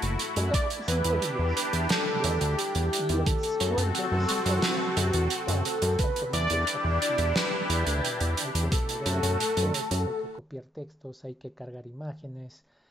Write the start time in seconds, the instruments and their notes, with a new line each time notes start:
Already playing: analog synth pad A3 E4 F#4
0.02 analog synth bass F#1, closed hi-hat
0.19 closed hi-hat
0.36 analog synth bass F#2, closed hi-hat
0.54 analog synth pad D4 G4, soft synth lead D5, kick, closed hi-hat
0.70 closed hi-hat
0.88 analog synth bass E2, soft synth lead B4, closed hi-hat
1.04 analog synth bass E2, closed hi-hat
1.22 closed hi-hat
1.39 analog synth bass E2
1.56 soft synth lead B4, closed hi-hat
1.73 analog synth bass E2, closed hi-hat
1.89 soft synth lead A4, snare, closed hi-hat
2.24 analog synth bass E2, closed hi-hat
2.41 analog synth bass D2, closed hi-hat
2.58 soft synth lead G4, closed hi-hat
2.75 analog synth bass E2, closed hi-hat
2.93 closed hi-hat
3.09 analog synth bass E2, closed hi-hat
3.26 analog synth pad C4 F#4 A4, soft synth lead A4, kick, closed hi-hat
3.43 closed hi-hat
3.60 analog synth bass F#2, closed hi-hat
3.78 analog synth bass F#2, closed hi-hat
3.94 soft synth lead F#4, closed hi-hat
4.12 analog synth bass F#2
4.29 soft synth lead F#4, closed hi-hat
4.46 analog synth bass F#2, closed hi-hat
4.62 snare, closed hi-hat
4.97 analog synth bass F#2, closed hi-hat
5.13 analog synth bass E2, closed hi-hat
5.30 closed hi-hat
5.48 analog synth bass F#2, closed hi-hat
5.65 soft synth lead A4, closed hi-hat
5.82 analog synth bass F#2, closed hi-hat
5.99 analog synth pad D4 E4 G4, soft synth lead B4, kick, closed hi-hat
6.16 closed hi-hat
6.33 analog synth bass E2, soft synth lead D5, closed hi-hat
6.50 analog synth bass E2, closed hi-hat
6.67 closed hi-hat
6.84 analog synth bass E2
7.01 soft synth lead D5, closed hi-hat
7.18 analog synth bass E2, closed hi-hat
7.35 soft synth lead B4, snare, closed hi-hat
7.70 analog synth bass E2, closed hi-hat
7.87 analog synth bass D2, closed hi-hat
8.05 closed hi-hat
8.20 analog synth bass E2, closed hi-hat
8.37 closed hi-hat
8.55 analog synth bass E2, closed hi-hat
8.72 analog synth pad A3 F#4, soft synth lead A4, kick, closed hi-hat
8.89 closed hi-hat
9.06 analog synth bass F#2, closed hi-hat
9.23 analog synth bass F#2, closed hi-hat
9.40 closed hi-hat
9.57 analog synth bass F#2, closed hi-hat
9.74 closed hi-hat
9.91 analog synth bass F#2, closed hi-hat